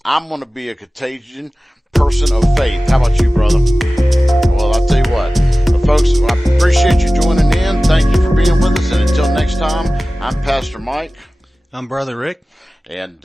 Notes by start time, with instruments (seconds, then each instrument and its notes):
1.95 fm bass F1, kalimba F4, kick, cabasa
2.12 cabasa
2.27 cabasa
2.42 fm bass F1, kalimba F5, mid tom, cabasa
2.57 kalimba A4, finger snap, kick, cabasa
2.88 fm bass F1, mid tom, cabasa
3.04 cabasa
3.19 kalimba F4, kick, cabasa
3.36 fm bass F1, kalimba D#4
3.50 kalimba F4, mid tom, cabasa
3.67 cabasa
3.81 kalimba A4, finger snap, kick, cabasa
3.97 fm bass C2, kalimba C5, cabasa
4.12 cabasa
4.28 kalimba F5, cabasa
4.43 fm bass F1, kalimba F4, kick, cabasa
4.59 cabasa
4.74 cabasa
4.90 fm bass F1, kalimba F5, mid tom, cabasa
5.05 kalimba A4, finger snap, kick, cabasa
5.35 fm bass F1, mid tom, cabasa
5.52 cabasa
5.67 kalimba F4, kick, cabasa
5.83 fm bass F1, kalimba D#4
5.98 kalimba F4, cabasa
6.15 cabasa
6.29 kalimba A4, finger snap, kick, cabasa
6.45 fm bass C2, kalimba C5, cabasa
6.60 cabasa
6.76 kalimba F5, cabasa
6.88 fm bass F1, synth keys F#3 A#3 C#4 F5, kalimba F4, synth texture C#5, kick, cabasa
7.07 cabasa
7.22 cabasa
7.38 fm bass F1, kalimba F5, mid tom, cabasa
7.52 kalimba A4, finger snap, kick, cabasa
7.84 fm bass F1, mid tom, cabasa
8.00 cabasa
8.14 kalimba F#4, kick, cabasa
8.30 fm bass F1, kalimba D#4
8.45 kalimba F4, mid tom, cabasa
8.59 synth keys F#3 A#3 C#4 F5, cabasa
8.76 kalimba A4, finger snap, kick, cabasa
8.92 fm bass C2, kalimba C5, cabasa
9.08 cabasa
9.23 kalimba F5, cabasa
9.35 fm bass F1, synth keys F#3 A#3 C#4 F4, kalimba F4, kick, cabasa
9.55 cabasa
9.69 cabasa
9.85 fm bass F1, kalimba F5, mid tom, cabasa
9.99 kalimba A4, finger snap, kick, cabasa
10.30 fm bass F1, mid tom, cabasa
10.47 cabasa
10.62 kalimba F#4, kick, cabasa
10.78 fm bass F1, kalimba D#4
10.92 kalimba C4, cabasa
11.08 kalimba F4, cabasa
11.23 finger snap, kick, cabasa
11.39 fm bass C2, kalimba C5, cabasa
11.53 synth keys F#3 A#3 C#4 F4 A#4, cabasa
11.70 kalimba A4, cabasa